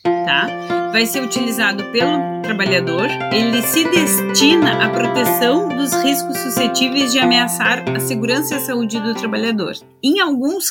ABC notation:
X:1
M:12/8
L:1/16
Q:3/8=92
K:Flyd
V:1 name="Kora"
z4 d6 G6 d6 c2- | c2 g a g f e d c d c B c d c B A G F E G F E D- | D z3 d6 G2 F4 d6 c2- | c2 z2 A6 D2 C4 A6 G2 |]
V:2 name="Kora" clef=bass
F,4 z2 F4 z2 C4 z2 F,4 z2 | C,4 z2 C4 z2 G,4 z2 C,4 z2 | F,4 z2 F4 z2 C4 z2 F,4 z2 | C,4 z2 C4 z2 G,4 z2 C,4 z2 |]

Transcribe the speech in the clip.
tá? Vai ser utilizado pelo trabalhador. Ele se destina à proteção dos riscos suscetíveis de ameaçar a segurança e a saúde do trabalhador. Em alguns